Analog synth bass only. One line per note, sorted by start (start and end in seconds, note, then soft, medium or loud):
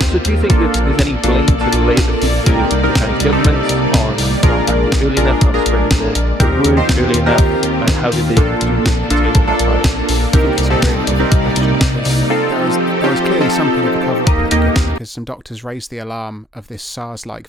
0.01 0.18 D#2 loud
0.25 0.42 D#2 medium
0.50 0.67 A#1 loud
0.74 0.92 A#1 loud
0.99 1.16 A#1 loud
1.23 1.41 A#1 loud
1.48 1.65 A#1 loud
1.73 1.90 A#1 medium
1.97 2.15 A#1 loud
2.22 2.39 A#1 loud
2.47 2.64 C2 loud
2.71 2.88 C2 loud
2.95 3.13 C2 medium
3.20 3.37 C2 loud
3.45 3.62 C2 loud
3.69 3.87 C2 loud
3.94 4.11 C2 loud
4.18 4.36 C2 loud
4.43 4.60 A#1 loud
4.68 4.85 A#1 loud
4.92 5.09 A#1 loud
5.17 5.34 A#1 medium
5.42 5.59 A#1 loud
5.66 5.83 A#1 loud
5.91 6.08 A#1 loud
6.15 6.32 A#1 loud
6.40 6.57 D#2 loud
6.65 6.82 D#2 loud
6.89 7.06 D#2 loud
7.14 7.31 D#2 loud
7.38 7.56 D#2 loud
7.63 7.80 D#2 loud
7.88 8.05 D#2 loud
8.12 8.29 D#2 loud
8.37 8.54 A#1 loud
8.61 8.79 A#1 loud
8.86 9.03 A#1 loud
9.10 9.28 A#1 loud
9.35 9.52 A#1 loud
9.60 9.77 A#1 loud
9.84 10.01 A#1 loud
10.09 10.26 A#1 loud
10.33 10.51 C2 loud
10.58 10.75 C2 loud
10.82 11.00 C2 loud
11.07 11.24 C2 loud
11.32 11.49 C2 loud
11.56 11.73 C2 loud
11.81 11.98 C2 loud
12.06 12.23 C2 loud
14.27 14.44 D#2 loud
14.52 14.69 D#2 loud
14.76 14.93 D#2 loud